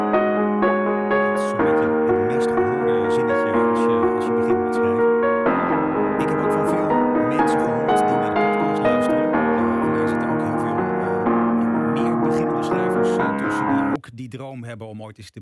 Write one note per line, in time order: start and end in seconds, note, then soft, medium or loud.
0.00 1.54 C#2 medium
0.00 1.54 G#2 medium
0.00 1.54 C#3 medium
0.00 0.37 G#3 medium
0.00 0.14 F#4 medium
0.00 1.05 G#4 medium
0.00 0.61 C#5 medium
0.00 1.59 F#5 medium
0.00 1.60 G#5 medium
0.13 0.61 F#4 medium
0.13 0.58 D#5 medium
0.37 0.85 G#3 soft
0.62 1.56 F#4 medium
0.62 1.07 C#5 medium
0.86 1.56 G#3 medium
1.10 1.57 G#4 medium
1.10 1.33 C#5 medium
1.35 1.58 C#5 medium
1.59 5.42 D#2 medium
1.59 5.42 D#3 medium
1.83 2.31 A#3 soft
2.09 2.56 F#4 medium
2.32 2.79 A#3 soft
2.57 4.01 F#4 medium
2.80 3.52 A#3 soft
3.04 4.93 A#4 medium
3.29 5.18 C#5 medium
3.53 5.42 A#2 medium
3.53 3.76 A#3 medium
3.78 4.24 A#3 medium
4.03 4.48 F#4 medium
4.26 4.74 A#3 soft
4.50 5.43 F#4 medium
4.75 5.44 A#3 medium
4.99 5.45 A#4 medium
5.23 5.45 C#5 medium
5.46 9.29 F1 medium
5.46 9.29 F2 medium
5.70 6.17 D#3 medium
5.95 6.41 G#3 medium
6.19 6.66 D#3 soft
6.43 7.87 G#3 soft
6.67 7.37 D#3 soft
6.90 8.80 B3 medium
6.90 7.35 A#5 medium
7.15 9.04 D#4 medium
7.39 9.28 D#2 medium
7.39 7.63 D#3 medium
7.39 7.84 G#5 medium
7.64 8.10 D#3 soft
7.88 8.35 G#3 soft
7.88 8.33 F#5 medium
8.11 8.59 D#3 soft
8.36 9.30 G#3 medium
8.36 8.81 F5 medium
8.60 9.30 D#3 soft
8.85 9.31 B3 soft
8.85 9.29 D#5 medium
9.09 9.32 D#4 medium
9.33 13.16 D#1 medium
9.33 13.16 D#2 medium
9.58 10.04 A#2 medium
9.81 10.28 D#3 soft
10.06 10.52 A#2 soft
10.29 11.73 D#3 soft
10.53 11.24 A#2 soft
10.78 12.67 F#3 medium
11.02 12.91 A#3 medium
11.26 13.16 A#1 medium
11.26 11.49 A#2 medium
11.50 11.97 A#2 medium
11.74 12.21 D#3 medium
11.98 12.45 A#2 soft
12.22 13.16 D#3 medium
12.47 13.17 A#2 medium
12.71 13.18 F#3 medium
12.95 13.19 A#3 medium
13.19 13.96 C#2 medium
13.43 13.91 G#2 medium
13.68 13.96 C#3 medium
13.92 13.96 G#2 soft